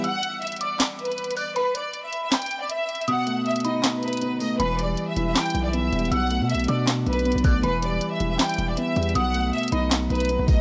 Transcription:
<<
  \new Staff \with { instrumentName = "Synth bell" } { \time 4/4 \key e \minor \tempo 4 = 158 e'''4. d'''8 r4. fis'''8 | b''1 | dis'''4. b''8 r2 | b''1 |
e'''4. d'''8 r4. fis'''8 | b''1 | dis'''4. b''8 r2 | }
  \new Staff \with { instrumentName = "Violin section" } { \time 4/4 \key e \minor fis''4 e''8 d''8 r8 b'4 d''8 | b'8 d''8. e''8 e''16 g''8. d''16 e''4 | fis''4 e''8 dis''8 r8 b'4 dis''8 | b'8 d''8. e''8 e''16 g''8. d''16 e''4 |
fis''4 e''8 d''8 r8 b'4 d''8 | b'8 d''8. e''8 e''16 g''8. d''16 e''4 | fis''4 e''8 dis''8 r8 b'4 dis''8 | }
  \new Staff \with { instrumentName = "Grand piano" } { \time 4/4 \key e \minor r1 | r1 | b,8 a4 dis'4. b8 a8 | e8 g4 e'4. b8 g8 |
b,8 a4 d'4. b8 a8 | e8 g4 e'4. b8 g8 | b,8 a4 dis'4. b8 a8 | }
  \new Staff \with { instrumentName = "808-style bass" } { \clef bass \time 4/4 \key e \minor r1 | r1 | r1 | e,,4 r8 e,,8 r8 b,,4 e,,8 |
b,,8. b,16. b,,16. b,4 b,,8. b,,8. | e,,4 r8 e,,8 r8 e,,8 r8 e,8 | b,,4 r8 b,,4 b,,8. b,,8 r16 | }
  \new DrumStaff \with { instrumentName = "Drums" } \drummode { \time 4/4 hh8 hh8 hh32 hh32 hh32 hh32 hh8 \tuplet 3/2 { <hc hh sn>16 r16 r16 hh16 hh16 hh16 hh16 hh16 hh16 hho16 r16 r16 } | hh8 hh8 hh8 hh8 <hc hh sn>32 hh32 hh32 hh32 hh8 \tuplet 3/2 { hh16 r16 r16 hh16 hh16 hh16 } | hh8 hh8 hh32 hh32 hh32 hh32 hh8 <hc hh sn>8 hh32 hh32 hh32 hh32 hh8 hho8 | hh8 hh8 hh8 hh8 <hc hh sn>32 hh32 hh32 hh32 hh8 \tuplet 3/2 { hh16 r16 r16 hh16 hh16 hh16 } |
hh8 hh8 hh32 hh32 hh32 hh32 hh8 \tuplet 3/2 { <hc hh sn>16 r16 r16 hh16 hh16 hh16 hh16 hh16 hh16 <hho bd>16 r16 r16 } | hh8 hh8 hh8 hh8 <hc hh sn>32 hh32 hh32 hh32 hh8 \tuplet 3/2 { hh16 r16 r16 hh16 hh16 hh16 } | hh8 hh8 hh32 hh32 hh32 hh32 hh8 <hc hh sn>8 hh32 hh32 hh32 hh32 hh8 <hho bd>8 | }
>>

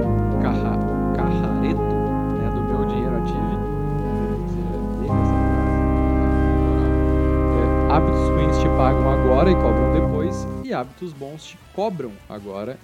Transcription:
<<
  \new Staff \with { instrumentName = "Pipe organ" } { \time 4/4 \key c \minor \tempo 4 = 43 f'4 aes'8 aes'2 r8 | <c, g, g c' ees' g' c''>1 | }
  \new Staff \with { instrumentName = "Pipe organ" } { \clef bass \time 4/4 \key c \minor << { aes,16 <aes c'>16 aes16 <aes c'>16 f16 <aes c'>16 aes16 <aes c'>16 g,16 <aes b>16 f16 <aes b>16 d16 <aes b>16 f16 <aes b>16 | r1 | } \\ { aes,,2 g,,2 | c,,1 | } >> }
>>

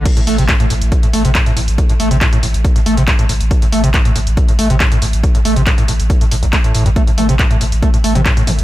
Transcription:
<<
  \new Staff \with { instrumentName = "Acid bass" } { \clef bass \time 4/4 \key a \minor \tempo 4 = 139 r16 a,16 a16 c16 a,16 a,16 a,16 r8 a,16 a16 c16 a,16 a,16 a,16 r16 | r16 a,16 a16 c16 a,16 a,16 a,16 r8 a,16 a16 c16 a,16 a,16 a,16 r16 | r16 a,16 a16 c16 a,16 a,16 a,16 r8 a,16 a16 c16 a,16 a,16 a,16 r16 | r16 a,16 a16 c16 a,16 a,16 a,16 r8 a,16 a,16 a,,16 a16 a,16 a,16 g,16 |
a16 a,16 a16 c16 a,16 a,16 a,16 r16 a16 a,16 a16 c16 a,16 a,16 a,16 r16 | }
  \new Staff \with { instrumentName = "Sub bass" } { \clef bass \time 4/4 \key a \minor r8 a,,16 a,,16 r8 a,,16 a,,16 r8 a,,16 a,,16 r8 a,,16 a,,16 | r8 a,,16 a,,16 r8 a,,16 a,,16 r8 a,,16 a,,16 r8 a,,16 a,,16 | r8 a,,16 a,,16 r8 a,,16 a,,16 r8 a,,16 a,,16 r8 a,,16 a,,16 | r8 a,,16 a,,16 r8 a,,16 a,,16 r8 a,,16 a,,16 r8 a,,16 a,,16 |
r8 a,,16 a,,16 r8 a,,16 a,,16 r8 a,,16 a,,16 r8 a,,16 a,,16 | }
  \new DrumStaff \with { instrumentName = "Drums" } \drummode { \time 4/4 <cymc hh bd>16 hh16 hho16 hh16 <hc hh bd>16 hh16 hho16 hh16 <hh bd>16 hh16 hho16 hh16 <hc hh bd>16 hh16 hho16 hh16 | <hh bd>16 hh16 hho16 hh16 <hc hh bd>16 hh16 hho16 hh16 <hh bd>16 hh16 hho16 hh16 <hc hh bd>16 hh16 hho16 hh16 | <hh bd>16 hh16 hho16 hh16 <hc hh bd>16 hh16 hho16 hh16 <hh bd>16 hh16 hho16 hh16 <hc hh bd>16 hh16 hho16 hh16 | <hh bd>16 hh16 hho16 hh16 <hc hh bd>16 hh16 hho16 hh16 <hh bd>16 hh16 hho16 hh16 <hc hh bd>16 hh16 hho16 hh16 |
<hh bd>16 hh16 <hho toml>16 hh16 <hc hh bd>16 hh16 hho16 hh16 <hh bd>16 hh16 hho16 <hh toml>16 <hc hh bd>16 hh16 <hho toml>16 hh16 | }
>>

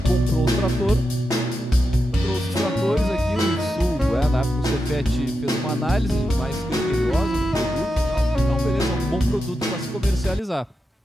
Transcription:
<<
  \new Staff \with { instrumentName = "Tenor saxophone" } { \time 5/4 \key fis \mixolydian \tempo 4 = 144 r1 r4 | ais4 cis'4 dis'4 e'8 dis'4 cis'8 | b4. r2. gis8 | ais4 fis'4 e'4 dis'2 |
cis'4 b4 r2. | }
  \new Staff \with { instrumentName = "Tine electric piano" } { \time 5/4 \key fis \mixolydian <b, b fis' d''>1~ <b, b fis' d''>4 | <e fis cis' ais'>1~ <e fis cis' ais'>4 | <b, b d' fis'>2.~ <b, b d' fis'>8 <b, b d' fis'>4. | <e fis cis' ais'>1~ <e fis cis' ais'>4 |
<b, d b fis'>1~ <b, d b fis'>4 | }
  \new Staff \with { instrumentName = "Fretless electric bass" } { \clef bass \time 5/4 \key fis \mixolydian b,,2 b,2 b,,8 b,8 | fis,4. ais,8 fis16 r16 fis,4. e,8 bis,,8 | b,,2 b,2 b,,8 g,,8 | fis,,4. ais,,8 fis,16 r16 fis,,4. e,,8 ais,,8 |
b,,2 b,2 b,,8 gis,,8 | }
  \new DrumStaff \with { instrumentName = "Drums" } \drummode { \time 5/4 <hh bd>8 hh8 <hh sn>8 <hh sn>8 <hh bd>8 hh8 <hh sn>8 hh8 <hh bd>8 <hh bd>8 | <cymc bd>8 hh8 <hh sn>8 hh8 <hh bd>8 <hh bd>8 <hh sn>8 hh8 <hh bd>8 <hh bd>8 | <hh bd>8 hh8 <hh sn>8 <hh sn>8 <hh bd>8 hh8 <hh sn>8 hh8 <hh bd>8 <hh bd>8 | <hh bd>8 <hh sn>8 <hh sn>8 hh8 <hh bd>8 <hh bd>8 <hh sn>8 hh8 <hh bd>8 <hh bd>8 |
<hh bd>8 hh8 <hh sn>8 hh8 <hh bd>8 hh8 <hh sn>8 hh8 <hh bd>8 <hh bd sn>8 | }
>>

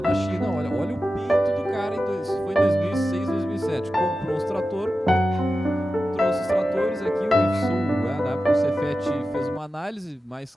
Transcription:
\new Staff \with { instrumentName = "Grand piano" } { \time 4/4 \key g \major \tempo 4 = 52 << { e''4 d''4 d''4 a''4 | fis''4 e''4 e''4 d''8 r8 | } \\ { g,16 b16 d'16 g'16 b'16 g'16 b'16 g'16 g,16 c'16 e'16 a'16 c''16 a'16 c''16 a'16 | fis,16 c'16 d'16 a'16 c''16 d''16 c''16 a'16 g,16 b16 d'16 b'16 d'16 b'16 d'16 b'16 | } >> }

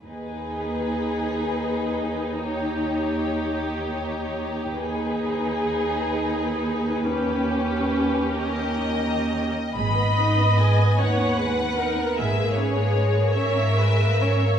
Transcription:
<<
  \new Staff \with { instrumentName = "Violin section" } { \time 6/8 \key gis \minor \tempo 4. = 50 << { r2. | r2. | r2. | r4. dis''4. |
b''4 gis''8 fis''4. | e''8 cis''4 e''4. | } \\ { b'2. | cis''2. | b'2.~ | b'4. ais'4~ ais'16 r16 |
r2. | r2. | } >> }
  \new Staff \with { instrumentName = "Viola section" } { \time 6/8 \key gis \minor dis'2.~ | dis'2. | dis'2. | cis'2~ cis'8. r16 |
dis''4. cis''8 b'8 ais'8 | gis'4. cis''8 b'8 cis''8 | }
  \new Staff \with { instrumentName = "Violin section" } { \time 6/8 \key gis \minor << { gis'2. | g'2. | gis'2. | g'2~ g'8. r16 |
b'2.~ | b'4. ais'4. | } \\ { r2. | r2. | r2. | r2. |
gis16 b16 dis'16 b16 gis16 b16 dis'16 b16 gis16 b16 dis'16 b16 | gis16 ais16 cis'16 ais16 gis16 ais16 cis'16 ais16 gis16 ais16 cis'16 ais16 | } >> }
  \new Staff \with { instrumentName = "Cello section" } { \clef bass \time 6/8 \key gis \minor dis,2.~ | dis,2. | dis,2.~ | dis,2~ dis,8. r16 |
gis,4. dis,4. | gis,4. gis,4. | }
  \new Staff \with { instrumentName = "Double bass section" } { \clef bass \time 6/8 \key gis \minor r2. | r2. | r2. | r2. |
gis,,4 r2 | gis,,4 r2 | }
>>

